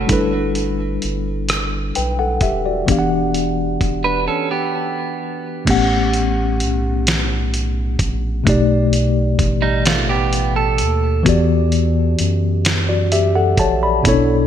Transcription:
Already playing: clean electric guitar A3 F#4
0.07 analog synth bass G1, tine electric piano G3 D4 E4, kick, closed hi-hat
0.11 tine electric piano A4 B4
0.55 closed hi-hat
1.02 analog synth bass G1, closed hi-hat
1.49 cross-stick, closed hi-hat
1.95 analog synth bass B1, tine electric piano B4 G5, closed hi-hat
2.19 tine electric piano A4 F#5
2.41 analog synth bass D#1, tine electric piano G4 E5, kick, closed hi-hat
2.66 tine electric piano F#4 D5
2.86 analog synth bass E1, tine electric piano E3 B3 D4, kick, closed hi-hat
2.90 tine electric piano G4 F5
2.99 tine electric piano F#5
3.34 closed hi-hat
3.81 analog synth bass E1, kick, closed hi-hat
4.04 clean electric guitar D4 B4
4.27 clean electric guitar C#4 A4
4.51 clean electric guitar B3 G4
5.65 analog synth bass A1, tine electric piano A2 A3 B3 C#4, kick, closed hi-hat, crash
5.69 tine electric piano G4 F#5
6.14 closed hi-hat
6.60 analog synth bass B1, closed hi-hat
7.07 snare, closed hi-hat
7.54 closed hi-hat
7.99 analog synth bass A#1, kick, closed hi-hat
8.44 analog synth bass B1, tine electric piano B2 A3 D#4, kick, closed hi-hat
8.48 tine electric piano G4 D5
8.93 closed hi-hat
9.39 analog synth bass A1, kick, closed hi-hat
9.62 clean electric guitar G3 D#4
9.86 clean electric guitar A3 F4, snare, closed hi-hat
10.09 clean electric guitar B3 G4
10.33 closed hi-hat
10.56 clean electric guitar A4
10.78 analog synth bass D#2, closed hi-hat
11.23 analog synth bass E2, tine electric piano E3 B3 F#4, kick, closed hi-hat
11.28 tine electric piano G4 D5
11.72 closed hi-hat
12.19 analog synth bass F#2, closed hi-hat
12.65 snare, closed hi-hat
12.89 tine electric piano F#4 D5
13.12 tine electric piano G4 E5, closed hi-hat
13.35 tine electric piano A4 F#5
13.57 analog synth bass A#1, tine electric piano C#5 A5, kick, closed hi-hat
13.83 tine electric piano D5 B5
14.03 analog synth bass B1, tine electric piano B2 B3 C#4 E4, kick, closed hi-hat
14.08 tine electric piano D4 A4 C#5

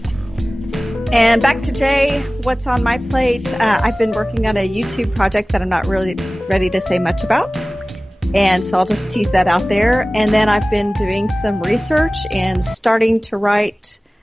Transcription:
Already playing: tine electric piano F#3 G#3 B3 E4
0.04 upright bass F#1, kick, closed hi-hat, maracas
0.26 maracas
0.37 tine electric piano G#3 A3 B3 E4, kick, closed hi-hat, maracas
0.61 maracas
0.72 upright bass E1, tine electric piano A4, snare, closed hi-hat, maracas
0.95 tine electric piano B4, maracas
1.07 tine electric piano D#5, kick, closed hi-hat, low conga, maracas
1.29 tine electric piano C#5, maracas
1.39 upright bass G#1, tine electric piano G#3 A3 B3 E4 B4, closed hi-hat, maracas
1.62 kick, high conga, maracas
1.75 tine electric piano A4, closed hi-hat, low conga, maracas
1.96 high conga, maracas
2.08 upright bass F#1, snare, closed hi-hat, maracas
2.32 high conga, maracas
2.43 closed hi-hat, high conga, low conga, maracas
2.65 maracas
2.76 upright bass D2, tine electric piano F3 G3 C4 E4, kick, closed hi-hat, maracas
2.99 maracas
3.10 kick, closed hi-hat, maracas
3.34 maracas
3.45 upright bass A1, tine electric piano C5, snare, closed hi-hat, high conga, maracas
3.67 tine electric piano D5, maracas
3.77 tine electric piano F5, kick, open hi-hat, low conga, maracas
4.01 tine electric piano E5, maracas
4.12 upright bass B1, tine electric piano D5, closed hi-hat, maracas
4.36 kick, high conga, maracas
4.46 tine electric piano G4, closed hi-hat, low conga, maracas
4.70 high conga, maracas
4.81 upright bass C#2, snare, closed hi-hat, maracas
5.04 kick, high conga, maracas
5.16 kick, closed hi-hat, high conga, low conga, maracas
5.39 muted upright bass stroke, maracas
5.50 upright bass D2, kick, closed hi-hat, maracas
5.73 maracas
5.83 tine electric piano F3 G3 C4 E4, kick, closed hi-hat, maracas
6.08 maracas
6.17 upright bass E2, tine electric piano A4, snare, closed hi-hat, maracas
6.41 tine electric piano B4, maracas
6.51 tine electric piano C#5, kick, closed hi-hat, low conga, maracas
6.75 tine electric piano D5, maracas
6.86 upright bass C3, tine electric piano E5, closed hi-hat, maracas
7.09 kick, high conga, maracas
7.20 tine electric piano D5, closed hi-hat, low conga, maracas
7.43 high conga, maracas
7.54 upright bass C#2, snare, closed hi-hat, maracas
7.77 high conga, maracas
7.89 closed hi-hat, high conga, low conga, maracas
8.10 muted upright bass stroke, maracas
8.22 upright bass D2, tine electric piano F3 G3 C4 E4, kick, closed hi-hat, maracas
8.45 maracas
8.56 tine electric piano A4, closed hi-hat, maracas
8.79 maracas
8.90 upright bass B1, snare, closed hi-hat, maracas
9.13 tine electric piano B4, maracas
9.24 tine electric piano C5, kick, closed hi-hat, low conga, maracas
9.47 maracas
9.58 upright bass A1, tine electric piano G3 B3 C4 D4 D5, closed hi-hat, maracas
9.81 tine electric piano E5, kick, high conga, maracas
9.93 tine electric piano F#5, closed hi-hat, low conga, maracas
10.15 high conga, maracas
10.27 upright bass G#1, snare, closed hi-hat, maracas
10.50 tine electric piano G5, high conga, maracas
10.61 tine electric piano G#5, kick, closed hi-hat, high conga, low conga, maracas
10.84 muted upright bass stroke, maracas
10.95 upright bass A1, tine electric piano A5, kick, closed hi-hat, maracas
11.19 maracas
11.29 tine electric piano G5, kick, closed hi-hat, maracas
11.53 maracas
11.63 upright bass C2, tine electric piano F#5, snare, closed hi-hat, maracas
11.87 maracas
11.97 tine electric piano G5, kick, closed hi-hat, low conga, maracas
12.21 maracas
12.32 upright bass B1, closed hi-hat, maracas
12.54 kick, high conga, maracas
12.66 tine electric piano E5, closed hi-hat, low conga, maracas

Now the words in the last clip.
And back to J, what's on my plate? Uh, I've been working on a YouTube project that I'm not really ready to say much about. And so I'll just tease that out there. And then I've been doing some research and starting to write